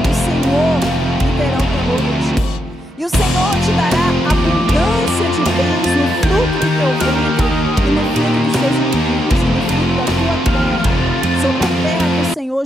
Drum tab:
CC |------x-|x-------|--------|--------|
RD |xxxxxx--|-xxxxxxx|xxxxxxxx|xxxxxxxx|
SD |--o-----|--o---o-|--o---o-|--o---o-|
BD |o--oo-o-|o--oo---|o--oo---|o--oo---|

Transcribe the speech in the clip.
do Senhor e terão temor de ti. E o Senhor te dará abundância de bens no fruto do teu ventre, e no fruto dos teus inimigos, e no fruto da tua terra, sobre a terra que o Senhor